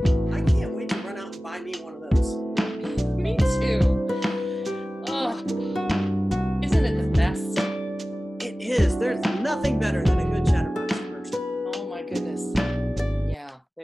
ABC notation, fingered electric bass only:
X:1
M:4/4
L:1/16
Q:"Swing 16ths" 1/4=72
K:Ador
V:1 name="Fingered electric bass" clef=bass
A,,,3 z8 z3 B,,,2 | C,,3 z8 z G,,2 C,,2 | D,,3 z8 z3 D,,2 | E,,,3 z8 z B,,,2 ^G,,,2 |]